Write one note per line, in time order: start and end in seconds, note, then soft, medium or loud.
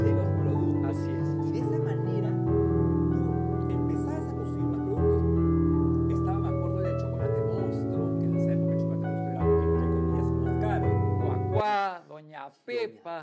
0.00 1.61 G2 medium
0.00 0.17 E4 medium
0.00 0.74 B4 medium
0.00 1.61 G5 medium
0.18 0.94 E4 soft
0.22 0.36 D3 soft
0.37 1.18 D3 medium
0.55 1.38 A5 medium
0.75 4.65 B4 medium
0.96 1.80 E4 medium
1.19 1.63 D3 soft
1.39 2.48 A5 soft
1.60 2.49 B2 medium
1.60 2.49 A4 medium
1.81 5.34 E4 soft
2.04 5.03 F#3 soft
2.24 3.10 F#5 medium
2.46 4.96 E2 medium
2.46 3.30 G4 soft
2.69 3.50 D4 soft
2.77 2.89 B2 soft
2.90 3.71 B2 soft
3.11 3.92 F#5 medium
3.31 4.12 G4 soft
3.52 4.35 D4 soft
3.72 4.58 B2 soft
3.93 4.77 F#5 soft
4.14 4.96 G4 soft
4.36 5.35 D4 soft
4.59 4.71 B2 soft
4.72 5.01 B2 soft
4.78 5.01 F#5 soft
4.97 7.24 E2 medium
4.97 7.24 G4 medium
5.36 7.25 D4 medium
5.36 9.26 E4 medium
5.72 7.24 B2 soft
6.12 7.25 D5 medium
6.47 7.10 C#5 soft
6.84 10.74 E5 medium
7.19 9.40 A2 medium
7.19 8.67 B4 medium
7.57 9.41 C#4 soft
7.57 11.19 F#4 medium
7.95 9.41 E3 soft
8.32 9.42 C#5 medium
8.68 9.28 B4 soft
9.04 10.45 F#5 medium
9.40 10.85 E2 medium
9.40 10.82 B4 medium
9.74 11.17 B3 soft
9.74 11.55 G4 medium
10.11 10.85 B2 medium
10.46 11.61 F#5 medium
10.83 11.56 G2 medium
10.83 11.61 B4 medium
11.19 11.61 B3 medium
11.19 11.61 F#4 medium
11.52 11.61 A2 medium
11.52 11.61 C#5 medium